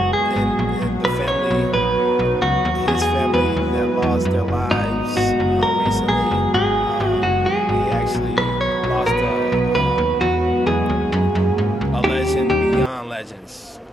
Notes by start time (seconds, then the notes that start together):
Already playing: F#1 D#3 F#3 G#3 B3 F#4
0.13 G#4
0.36 G#1
0.59 A#1
0.82 A#1
1.05 B1 D#3 B3 D#4 B4
1.28 C#5
1.51 B1
1.73 A#1 B4
2.19 B1
2.42 C#2 F#4
2.65 D#2
2.88 E2 G#3 B3 E4 G#4
2.95 F#4
3.02 G#4
3.34 E2 B4
3.57 D#2
4.02 E2
4.25 F#2
4.48 F#1
4.71 G#1 D#3 B3 D#4
5.17 G#1 F#4
5.40 F#1
5.63 A#4
5.85 G#1
6.08 A#1 G#4
6.31 F#1
6.54 G#1 G#4
7.00 G#1
7.07 F#4
7.23 F#1 F#4
7.46 G#4
7.69 G#1
7.92 A#1
8.15 A#1
8.38 B1 F#3 B3 D#4 F#4 B4
8.61 C#5
8.83 B1
9.06 A#1 B4
9.52 B1
9.75 C#2 B4
9.98 D#2
10.21 E2 E3 G#3 B3 F#4
10.67 E2 G#4
10.90 D#2
11.12 F#2 C#3 A#3
11.35 F#2
11.58 G#2
11.81 C#2
12.04 D#2 A#2 D#3 G3 A#3 D#4 G4
12.27 C#4
12.38 A#3 D#4 G4
12.50 D#2 D#4 G4
12.73 C#2 A#3 D#4 G4